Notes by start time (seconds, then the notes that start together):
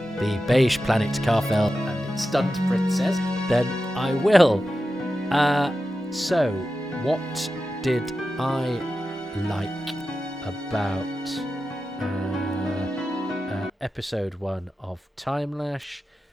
Already playing: E3 G#3 E4 B4 E5 F#5
0.17 G#3 B4
0.48 C#3 G#3 C#5
0.81 G#3
1.13 E4
1.43 C#5 E5
1.75 E4 D#5
2.08 G#3
2.38 F#3 F#4 A#4 C#5
2.74 A#4
3.06 F#4
3.36 C#5
3.69 B3 F#4
4.03 A#3 C#4
4.33 F#3 D#4 B4
4.67 C#4
4.99 B3
5.32 C#4
5.65 D#4
6.28 D#3 B3 G#4
6.92 B3
7.56 D#4
7.87 F#4
8.16 E3 G3 G4 F#5
8.49 E4
8.80 E4
9.44 D#4
10.06 C#3 C#4 A#4
10.72 C#4
11.37 B3
11.70 C#4
12.00 F#3 B3 D#4 F#4
12.32 C#4 F#4
12.65 D#4 D#5
12.97 E4 B5
13.29 F#4 D#5
13.63 F#4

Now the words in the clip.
the beige planet Karfel and its stunned princess, then I will. Uh, so, what did I like about uh, episode one of Timelash?